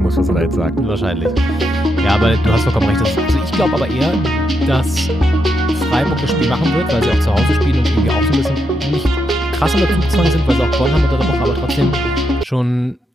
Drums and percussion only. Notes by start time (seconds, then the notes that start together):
0.29 mid tom
1.37 shekere
1.60 shekere
1.74 shekere
1.85 shekere
1.97 shekere
2.09 shekere
2.21 mid tom, shekere
2.33 shekere
2.45 mid tom
2.56 shekere
2.69 shekere
2.81 shekere
3.05 shekere
3.17 shekere
3.28 shekere
3.53 mid tom, shekere
3.65 shekere
3.76 shekere
3.90 shekere
4.01 shekere
4.13 mid tom, shekere
4.25 shekere
4.49 shekere
4.61 shekere
4.73 shekere
4.97 shekere
5.09 shekere
5.21 shekere
5.45 shekere
5.57 shekere
5.69 shekere
5.81 shekere
5.92 shekere
6.05 mid tom, shekere
6.17 shekere
6.29 mid tom
6.42 shekere
6.54 shekere
6.64 shekere
6.89 shekere
7.02 shekere
7.13 shekere
7.37 mid tom, shekere
7.49 shekere
7.61 shekere
7.73 shekere
7.85 shekere
7.97 mid tom, shekere
8.09 shekere
8.22 shekere
8.33 shekere
8.45 shekere
8.56 shekere
8.81 shekere
8.93 shekere
9.05 shekere
9.29 shekere
9.41 shekere
9.53 shekere
9.65 shekere
9.77 shekere
9.89 mid tom, shekere
10.01 shekere
10.13 mid tom
10.25 shekere
10.37 shekere
10.50 shekere
10.73 shekere
10.85 shekere
10.97 shekere
11.21 mid tom, shekere
11.33 shekere
11.45 shekere
11.56 shekere
11.70 shekere
11.81 mid tom, shekere
11.93 shekere
12.17 shekere
12.29 shekere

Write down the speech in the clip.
muss, was er da jetzt sagt. Wahrscheinlich. Ja, aber du hast vollkommen recht. Das, also ich glaube aber eher, dass Freiburg das Spiel machen wird, weil sie auch zu Hause spielen und irgendwie auch so ein bisschen nicht krass unter Zugzwang sind, weil sie auch gewonnen haben unter der Woche, aber trotzdem schon